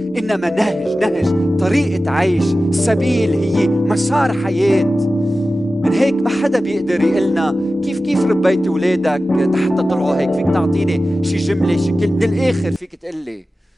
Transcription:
tine electric piano
Already playing: F#3 C4 D4 E4 A4
0.47 B4 E5
0.67 A4 D5
0.85 F#4 C5
1.05 E4 A4
1.22 G2 F3 C4 D4 E4
1.26 A4
2.37 G2 F3 C4 D4 E4
2.41 G4
2.78 A4 D5
2.97 G4 C5
3.16 E4 A4
3.35 D4 G4
3.53 A2 G3 C4 D4 E4
3.57 B4
4.68 A2 G3 C4 D4 E4
4.72 D5
5.83 F#3 C4 D4 E4
5.87 G3 A4
6.99 G3 C4 D4 E4
7.03 B4
8.14 F#3 C4 D4 E4
8.18 A4
9.29 F#3 C4 D4 E4
9.34 F#4
9.70 E5 A5
9.89 C5 F#5
10.09 B4 E5
10.28 A4 D5
10.45 G2 F3 C4 D4 E4
10.49 A4
11.60 G2 F3 C4 D4 E4
11.64 G4

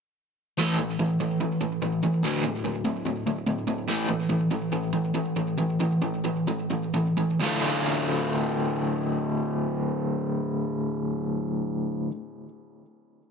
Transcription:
overdriven electric guitar
0.58 A2 E3 A3
0.78 A2 E3
0.99 A2 E3
1.20 A2 E3
1.41 A2 E3
1.61 A2 E3
1.82 A2 E3
2.03 A2 E3
2.23 D2 A2 D3
2.44 D2 A2
2.64 D2 A2
2.85 D2 A2
3.05 D2 A2
3.26 D2 A2
3.47 D2 A2
3.68 D2 A2
3.88 A2 E3 A3
4.08 A2 E3
4.29 A2 E3
4.51 A2 E3
4.72 A2 E3
4.93 A2 E3
5.14 A2 E3
5.36 A2 E3
5.58 A2 E3
5.80 A2 E3
6.02 A2 E3
6.24 A2 E3
6.47 A2 E3
6.70 A2 E3
6.94 A2 E3
7.17 A2 E3
7.40 D2 A2 D3 A3 F4

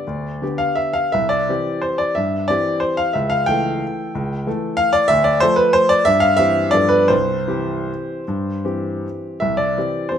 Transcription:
grand piano
Already playing: D5
0.07 D2
0.42 D3 B3 G4
0.58 F5
0.75 E5
0.93 F5
1.12 C2 E5
1.29 D5
1.49 E3 C4 G4
1.82 C5
1.98 D5
2.15 G2 E5
2.48 E3 C4 G4 D5
2.80 C5
2.97 F5
3.13 C#2 E5
3.30 F5
3.46 E3 A3 A4 G5
4.15 C#2
4.46 E3 A3 A4
4.77 F5
4.93 D5
5.08 D2 E5
5.24 D5
5.40 F3 A3 A4 C5
5.56 B4
5.73 C5
5.89 D5
6.05 G2 E5
6.20 F5
6.37 E3 C4 G4 E5
6.71 G2 F3 B3 A4 D5
6.89 B4
7.08 C2 C5
7.48 E3 C4 G4
8.28 G2
8.65 E3 C4 G4
9.40 C2 E5
9.57 D5
9.77 E3 C4 G4
10.09 E3 C4 G4 C5

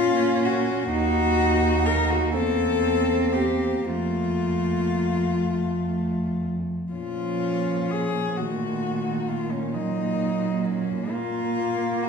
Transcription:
cello
Already playing: A#2 A#3 C#4 F4
0.45 F#4
0.92 D#2 D#4 F#4
1.86 A#4
2.10 F#4
2.33 E2 C4 A4
3.33 G4
3.84 F2 A3 F4
5.40 A3
6.92 A#2 F3 C#4 F4
7.91 G#4
8.37 D#3 A3 F#4
9.28 F4
9.51 C#4
9.74 F#3 A#3 D#4
10.66 C#4
11.11 A#3 F4
12.02 F#4

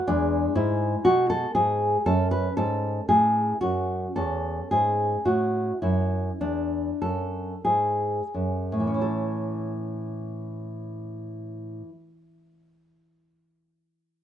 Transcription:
nylon-string guitar
0.07 E2 G#3 D4
0.55 G#2 E4
1.05 B2 F#4
1.30 A4
1.55 G#2 G#4
2.06 F#2 C#4 A4
2.31 B4
2.57 G#2 A4
3.09 A2 G#4
3.61 F#2 F#4
4.16 E2 C#4 A4
4.71 G#2 G#4
5.25 A2 F#4
5.82 F#2 E4
6.41 E2 D4
7.02 F#2 A4
7.65 G#2 G#4
8.34 F#2
8.72 A2
8.80 E3
8.87 C#4
8.94 E4
9.01 A4

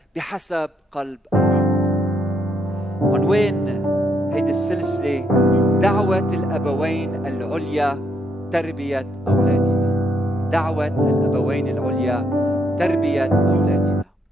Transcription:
grand piano
1.32 G2 D3 F3 C4
3.01 C3 D3 G3
3.84 D4
4.32 E4
4.83 F4
5.30 G2 C3 E3
5.36 B3
9.27 G2 C3
9.35 E3 B3
10.96 C3 D3 A3
11.82 C4
12.32 D4
12.82 E4
13.31 G2 D3 F3 B3

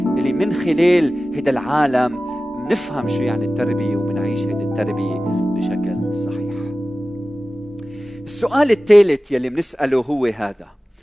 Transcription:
tine electric piano
0.04 A3 B3 D4 F#4 A4
2.13 D5 B5
2.29 A5
2.66 A4 F#5
2.87 F#4 D5
3.02 A2 G3 C4 D4 E4 B4
3.60 A2 G3 C4 D4 E4 B4
4.14 A2 G3 C4 D4 E4 B4
4.51 G4 E5
4.72 B4 G5
4.88 A4 F#5 C6
5.10 G4 E5
5.25 F#3 A#3 D4 E4 A4 A5
5.62 F#5
5.96 A2 G3 C4
6.00 D4 E4 B4

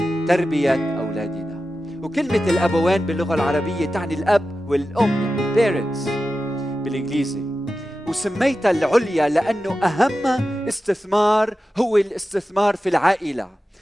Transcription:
nylon-string guitar
Already playing: E3 C#4
0.00 G#4
0.67 C#4 E4 G#4
2.29 F#2 G#4
2.49 A#4
2.69 A#4
3.36 C#4 F#4 A#4
4.99 C#3 G#3 C#4 F4 G#4
5.38 G#4
6.06 C#4 F4 G#4
7.67 B2 D#4
8.07 F#4
8.35 F#3 B4
8.74 F#4
9.02 F#3
9.41 A#4
9.69 F#3 F#4
10.09 B4
10.38 A#2 C#4

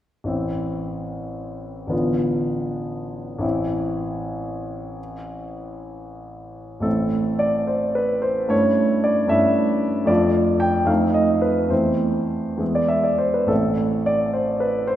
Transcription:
grand piano
0.24 A1 E3 C4 E4
1.87 A1 D3 B3 F4
3.39 A1 E3 C4 E4
6.80 A1 A3 C4 E4 A4
7.39 D5
7.67 C5
7.95 B4
8.22 C5
8.48 G2 A3 C#4 E4 C#5
9.04 D5
9.27 G2 A3 C#4 E4 E5
10.05 F2 A3 D4 F4 D5
10.60 G5
10.85 F2 A3 C4 D#4 F5
11.14 D#5
11.42 B4
11.69 E2 A3 C4 E4 C5
12.57 E2 G#3 B3 E4
12.75 D5
12.88 E5
13.04 D5
13.18 C5
13.34 B4
13.46 A1 A3 C4 E4 A4
14.06 D5
14.33 C5
14.60 B4
14.87 C5

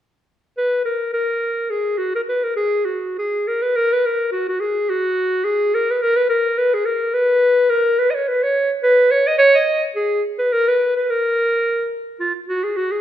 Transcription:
clarinet
0.58 B4
0.85 A#4
1.13 A#4
1.70 G#4
1.98 F#4
2.15 A#4
2.29 B4
2.43 A#4
2.56 G#4
2.85 F#4
3.18 G#4
3.48 A#4
3.62 B4
3.76 A#4
3.93 B4
4.06 A#4
4.32 F#4
4.48 F#4
4.60 G#4
4.89 F#4
5.45 G#4
5.75 A#4
5.91 B4
6.02 A#4
6.16 B4
6.29 A#4
6.58 B4
6.74 G#4
6.86 A#4
7.14 B4
7.70 A#4
7.99 B4
8.10 D#5
8.14 C#5
8.28 B4
8.43 C#5
8.83 B4
9.11 C#5
9.27 D#5
9.37 C#5 D#5
9.54 D#5
9.96 G#4
10.39 B4
10.52 A#4
10.68 B4
10.96 B4
11.10 A#4
12.20 F4
12.48 F#4
12.64 G#4
12.77 F#4
12.92 G#4

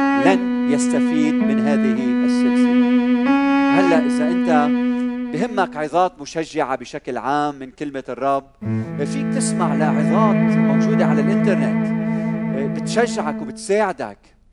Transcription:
cello
Already playing: C#4
0.30 B3
1.40 A3
2.00 B3
3.26 C#4
3.94 B3
8.63 A2
8.93 E3 A3

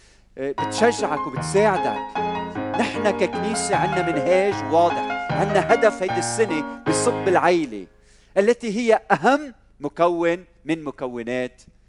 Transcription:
upright piano
0.58 G#2 C4 A#5
0.78 G#5
0.98 G#3 C4 C5
1.17 C6
1.36 D#2
1.56 A#5
1.76 G#3 C4 C5 G#5
1.96 A#5
2.15 F2 G#3 G#5
2.35 A#5
2.55 G#2 C4
2.74 G#5
2.94 G2 A#3
3.33 F2 G#3 G5
3.54 F5
3.73 D#2 G#5
3.92 F5
4.13 G#3 C4 C5
4.31 G5
4.51 G#2
4.90 G#3 C4 C5 G#5
5.10 F5
5.29 D#2 G3 G5
5.49 D#5
5.69 A#3 C#4 A#4 F5
6.09 A#2 G5
6.49 A#3 C#4 A#4
6.86 G#2 D#3 C4 D#4 G#4 C5 C6

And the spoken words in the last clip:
بتشجعك وبتساعدك. نحن ككنيسة عندنا منهاج واضح عندنا هدف هيدي السنة بصب العيلة التي هي أهم مكون من مكونات